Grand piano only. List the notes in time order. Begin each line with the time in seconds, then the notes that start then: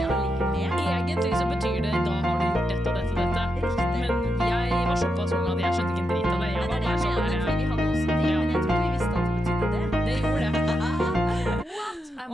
0.09 G3 G4 A#4
0.40 G3 G4 A#4
0.71 F3 F4 F5
0.86 F3 F4 F5
1.16 A3 A4 C5
1.31 F3 F4 F5
1.62 A3 A4 C5
1.93 F3 F4 F5
2.23 F3 F4 F5
2.40 F3 F4 F5
2.55 A#3 A#4 D#5
2.85 A#3 A#4 D#5
3.16 F3 F4 F5
3.32 F3 F4 F5
3.63 A#3 A#4 C5
3.78 F3 F4 F5
4.09 A#3 A#4 C5
4.40 F3 F4 F5
4.71 F3 F4 F5
4.86 F3 F4 F5
5.01 A#3 A#4 C#5
5.31 A#3 A#4 C#5
5.63 F3 F4 F5
5.78 F3 F4 F5
6.09 A3 A4 C5
6.24 F3 F4 F5
6.55 A3 A4 C5
6.86 F3 F4 F5
7.01 F3 F4 F5
7.16 G#3 G#4 A#4
7.47 D#3 D#4 D#5
7.78 D#3 D#4 D#5
8.08 D#3 D#4 D#5
8.23 D#3 D#4 D#5
8.54 F#3 F#4 A#4
8.69 F3 F4 F5
9.00 G#3 G#4 A#4
9.16 F3 F4 F5
9.46 F3 F4 F5
9.61 G#3 G#4 A#4
9.92 D#3 D#4 D#5
10.23 D#3 D#4 D#5
10.53 D#3 D#4 D#5
10.68 D#3 D#4 D#5
10.99 F#3 F#4 A#4
11.14 F3 F4 F5
11.45 G#3 G#4 A#4
11.60 F3 F4 F5